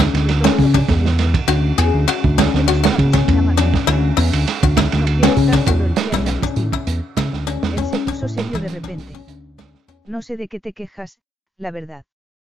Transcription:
0.00 0.18 E4 medium
0.13 0.48 D2 medium
0.13 snare soft
0.13 ride bell medium
0.29 snare soft
0.29 ride bell medium
0.44 0.63 C#4 medium
0.44 snare medium
0.59 0.82 C#3 medium
0.59 kick medium
0.59 open hi-hat medium
0.74 0.83 D4 medium
0.74 kick medium
0.74 ride bell medium
0.89 1.35 E2 medium
0.89 kick loud
0.89 snare soft
0.89 ride bell medium
1.05 snare soft
1.19 snare soft
1.19 ride bell soft
1.34 kick medium
1.34 ride bell medium
1.48 1.71 D2 loud
1.48 1.67 F#4 medium
1.48 ride bell medium
1.78 1.90 E2 loud
1.78 1.97 G#4 medium
1.78 ride bell soft
1.94 2.05 D2 medium
2.08 2.27 F#4 medium
2.08 ride bell medium
2.24 2.47 D2 loud
2.24 kick medium
2.38 2.57 D4 medium
2.38 kick medium
2.38 snare medium
2.38 ride bell medium
2.54 2.88 D2 medium
2.54 snare soft
2.68 2.78 F#4 loud
2.68 ride bell medium
2.84 3.03 F#4 medium
2.84 snare medium
2.98 3.21 C#3 loud
2.98 kick medium
2.98 ride bell medium
3.13 3.33 C#4 medium
3.13 kick medium
3.13 snare soft
3.13 ride bell medium
3.28 3.74 E2 medium
3.28 kick loud
3.28 ride bell medium
3.57 3.77 D4 medium
3.57 ride bell medium
3.74 kick medium
3.74 snare soft
3.87 4.10 D2 medium
3.87 4.07 E4 medium
3.87 ride bell medium
4.17 4.30 E2 loud
4.17 4.36 E4 medium
4.17 open hi-hat medium
4.33 4.44 D2 medium
4.33 ride bell medium
4.47 snare soft
4.47 ride bell medium
4.63 4.86 D2 loud
4.63 4.72 F#4 medium
4.63 kick medium
4.77 4.97 E4 medium
4.77 kick medium
4.77 snare medium
4.77 ride bell medium
4.92 5.27 D2 medium
4.92 snare soft
4.92 ride bell medium
5.07 ride bell medium
5.23 5.42 C#4 medium
5.23 snare medium
5.36 5.60 C#3 medium
5.36 kick medium
5.36 open hi-hat medium
5.52 5.62 D4 medium
5.52 kick medium
5.52 snare soft
5.52 ride bell medium
5.67 5.90 E2 medium
5.67 5.87 F#4 medium
5.67 kick medium
5.67 closed hi-hat medium
5.96 snare medium
5.96 closed hi-hat medium
6.12 6.36 B1 medium
6.12 6.33 E4 medium
6.12 kick medium
6.12 snare soft
6.12 closed hi-hat medium
6.26 snare soft
6.26 closed hi-hat medium
6.43 6.62 D4 medium
6.43 kick medium
6.56 6.69 A2 medium
6.56 closed hi-hat soft
6.72 6.92 E4 medium
6.72 kick medium
6.87 6.99 E2 medium
6.87 closed hi-hat medium
7.17 7.29 C#3 medium
7.17 7.37 E4 medium
7.17 kick medium
7.17 snare medium
7.17 closed hi-hat medium
7.33 7.56 D2 medium
7.33 snare soft
7.47 7.66 D4 medium
7.47 closed hi-hat medium
7.62 7.86 E2 medium
7.62 snare medium
7.77 7.97 C#4 medium
7.77 kick medium
7.77 closed hi-hat soft
7.93 snare medium
7.93 closed hi-hat medium
8.07 8.27 D4 medium
8.07 kick loud
8.07 closed hi-hat medium
8.22 8.46 A2 loud
8.37 snare medium
8.37 closed hi-hat soft
8.53 8.87 E3 medium
8.53 8.74 E4 medium
8.53 kick medium
8.53 snare soft
8.53 closed hi-hat soft
8.68 snare soft
8.68 closed hi-hat medium
8.84 9.03 D4 medium
8.84 kick medium
8.84 snare soft
8.98 9.21 B1 medium
8.98 snare soft
8.98 open hi-hat medium
9.14 9.33 C#4 medium
9.14 kick medium
9.27 9.74 D2 loud
9.27 closed hi-hat medium
9.58 9.78 D4 medium
9.58 kick medium
9.58 snare medium
9.58 closed hi-hat soft
9.75 snare soft
9.88 10.00 E2 medium
9.88 10.08 C#4 medium
9.88 closed hi-hat medium
10.05 snare medium
10.18 10.41 E2 medium
10.18 10.38 D4 medium
10.18 kick medium
10.18 open hi-hat medium
10.34 snare medium
10.34 closed hi-hat medium

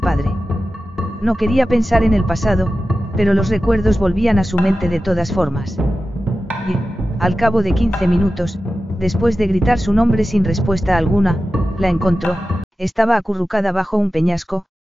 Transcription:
0.02 taiko medium
0.02 taiko low-mid medium
0.02 taiko high medium
0.02 high woodblock medium
0.14 taiko low-mid medium
0.14 taiko high soft
0.26 taiko low-mid loud
0.26 taiko high medium
0.26 high woodblock soft
0.49 taiko low-mid loud
0.49 taiko high medium
0.49 high woodblock soft
0.62 taiko high soft
0.74 high woodblock soft
0.87 taiko high soft
0.98 taiko low-mid loud
0.98 taiko high medium
0.98 high woodblock medium
1.11 taiko high soft
1.34 taiko high soft
1.34 high woodblock soft
1.46 taiko low-mid loud
1.46 taiko high medium
1.46 high woodblock soft
1.59 taiko high soft
1.70 taiko low-mid medium
1.70 taiko high soft
1.70 high woodblock soft
1.82 taiko high soft
1.94 taiko loud
1.94 taiko low-mid medium
1.94 taiko mid medium
1.94 taiko high medium
1.94 high woodblock soft
2.07 taiko low-mid medium
2.07 taiko mid medium
2.07 taiko high soft
2.19 taiko low-mid medium
2.19 taiko mid medium
2.19 taiko high medium
2.19 high woodblock soft
2.42 taiko medium
2.42 taiko low-mid medium
2.42 taiko mid medium
2.42 taiko high medium
2.42 high woodblock soft
2.54 taiko low-mid medium
2.54 taiko mid medium
2.54 taiko high soft
2.66 taiko low-mid medium
2.66 taiko mid medium
2.66 taiko high medium
2.66 high woodblock soft
2.78 taiko low-mid medium
2.78 taiko mid medium
2.78 taiko high soft
2.90 taiko low-mid medium
2.90 taiko mid loud
2.90 taiko high medium
2.90 high woodblock medium
3.03 taiko high soft
3.13 taiko low-mid medium
3.13 taiko mid loud
3.13 taiko high medium
3.28 taiko high soft
3.38 taiko low-mid loud
3.38 taiko mid loud
3.38 taiko high medium
3.38 high woodblock soft
3.50 taiko high soft
3.62 taiko medium
3.62 taiko high medium
3.62 high woodblock soft
3.75 taiko low-mid medium
3.75 taiko mid medium
3.75 taiko high soft
3.86 taiko loud
3.86 taiko low-mid medium
3.86 taiko high medium
4.11 taiko high medium
4.23 taiko high medium
4.34 taiko low-mid medium
4.34 taiko high medium
4.58 taiko rim medium
4.58 taiko high medium
4.71 taiko high medium
4.82 taiko low-mid medium
4.82 taiko high medium
5.07 taiko low-mid medium
5.07 taiko high medium
5.18 taiko low-mid medium
5.18 taiko high medium
5.30 taiko low-mid loud
5.30 taiko high medium
5.55 taiko low-mid loud
5.55 taiko high soft
5.68 taiko high medium
5.78 taiko loud
5.78 taiko mid loud
5.78 taiko high medium
6.15 taiko high medium
6.27 taiko mid loud
6.27 taiko high medium
6.50 taiko rim medium
6.50 taiko high medium
6.63 taiko high medium
6.74 taiko mid medium
6.74 taiko high medium
6.98 taiko medium
6.98 taiko mid medium
6.98 taiko high medium
7.10 taiko mid medium
7.10 taiko high soft
7.22 taiko mid loud
7.22 taiko high medium
7.46 taiko mid loud
7.46 taiko high soft
7.61 taiko high soft
7.70 taiko loud
7.70 taiko low-mid medium
7.70 taiko high medium
7.94 taiko rim medium
7.94 taiko high medium
8.08 taiko high medium
8.17 taiko low-mid loud
8.17 taiko high medium
8.43 taiko high medium
8.55 taiko high medium
8.65 taiko low-mid medium
8.65 taiko high medium
8.90 taiko low-mid medium
8.90 taiko high medium
9.02 taiko low-mid medium
9.02 taiko high soft
9.14 taiko low-mid loud
9.14 taiko high medium
9.39 taiko high soft
9.51 taiko high medium
9.62 taiko loud
9.62 taiko low-mid medium
9.62 taiko mid medium
9.62 taiko high medium
9.86 taiko high medium
9.98 taiko high medium
10.10 taiko low-mid medium
10.10 taiko mid loud
10.10 taiko high medium
10.34 taiko high medium
10.46 taiko low-mid medium
10.46 taiko mid medium
10.46 taiko high medium
10.58 taiko low-mid medium
10.58 taiko mid loud
10.58 taiko high medium
10.82 taiko medium
10.82 taiko high medium
10.94 taiko low-mid medium
10.94 taiko mid medium
10.94 taiko high soft
11.06 taiko low-mid loud
11.06 taiko mid loud
11.06 taiko high medium
11.29 taiko low-mid medium
11.29 taiko mid loud
11.29 taiko high soft
11.43 taiko high medium
11.54 taiko loud
11.54 taiko low-mid loud
11.54 taiko high medium
11.54 high woodblock medium
11.78 taiko high medium
11.78 high woodblock soft
11.89 taiko high soft
11.89 high woodblock soft
12.01 taiko low-mid loud
12.01 taiko high medium
12.01 high woodblock medium
12.25 taiko rim medium
12.25 taiko high medium
12.25 high woodblock soft
12.37 taiko high medium
12.37 high woodblock soft
12.49 taiko low-mid medium
12.49 taiko high medium
12.49 high woodblock medium

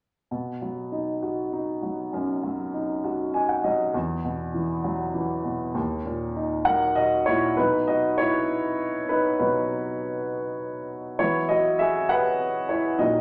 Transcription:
0.31 2.10 B2 soft
0.62 1.80 F#3 soft
0.92 1.51 D#4 soft
1.23 2.40 F#4 soft
1.53 2.71 D#4 soft
1.82 2.42 F#3 soft
2.13 3.91 F#2 soft
2.43 3.61 F#3 soft
2.74 3.33 D#4 soft
3.04 3.92 F#4 soft
3.34 3.93 D#4 soft
3.34 3.48 G#5 soft
3.49 3.63 F#5 soft
3.64 3.93 F#3 soft
3.64 3.92 D#5 soft
3.94 5.71 E2 medium
4.25 5.42 B2 soft
4.54 5.13 E3 soft
4.84 5.72 F#3 soft
5.14 5.73 E3 soft
5.45 5.74 B2 soft
5.74 7.53 D#2 soft
6.05 7.23 A#2 soft
6.36 7.54 D#4 soft
6.65 7.55 F#3 soft
6.65 6.95 A#4 medium
6.65 6.97 F#5 medium
6.95 7.26 F#4 medium
6.95 7.24 D#5 medium
7.26 7.57 A#2 soft
7.26 7.56 E4 medium
7.26 7.58 C#5 medium
7.57 7.98 B2 soft
7.57 7.99 F#3 soft
7.57 7.87 D#4 medium
7.57 7.86 B4 medium
7.87 7.96 F#4 medium
7.87 7.94 D#5 medium
8.18 9.06 E4 soft
8.18 9.12 C#5 medium
9.09 9.38 D#4 soft
9.09 9.38 B4 medium
9.39 10.26 B2 soft
9.39 10.26 F#3 soft
9.39 10.04 D#4 soft
9.39 10.03 B4 medium
11.19 12.06 E3 soft
11.19 12.06 F#3 soft
11.19 12.06 B3 soft
11.19 11.48 E4 medium
11.19 11.47 C#5 medium
11.49 11.78 F#4 soft
11.49 11.80 D#5 medium
11.79 12.08 G#4 medium
11.79 12.10 E5 medium
12.09 12.66 B4 medium
12.09 12.71 F#5 medium
12.69 12.98 E4 soft
12.69 13.00 C#5 medium
12.98 13.21 A#2 soft
12.98 13.21 D#3 soft
12.98 13.21 F#3 soft
12.98 13.21 F#4 soft
12.98 13.21 D#5 medium

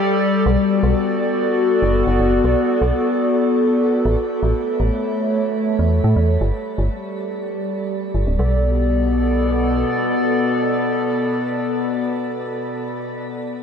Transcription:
0.00 0.44 G3 medium
0.00 0.44 G4 medium
0.00 0.42 A4 medium
0.00 0.44 D5 medium
0.46 0.57 B1 loud
0.46 4.39 B3 medium
0.46 4.39 F#4 medium
0.46 8.35 A4 medium
0.46 4.39 D5 medium
0.83 0.94 B1 loud
1.82 2.03 F#1 medium
2.07 2.18 F#1 medium
2.20 2.41 F#1 medium
2.44 2.55 B1 loud
2.82 2.92 B1 loud
4.05 4.16 A1 loud
4.43 4.53 A1 loud
4.43 6.39 A3 medium
4.43 6.39 C#5 medium
4.43 6.39 E5 medium
4.80 4.90 A1 loud
5.79 6.00 E2 medium
6.04 6.15 A2 medium
6.16 6.37 E2 medium
6.41 6.52 G1 loud
6.41 8.38 G3 medium
6.41 8.38 G4 medium
6.41 8.37 D5 medium
6.78 6.89 G1 loud
8.15 8.25 G1 medium
8.27 8.38 D1 medium
8.39 9.84 B1 medium
8.39 13.12 B2 medium
8.39 13.12 B3 medium
8.39 13.12 A4 medium
8.39 13.12 D5 medium

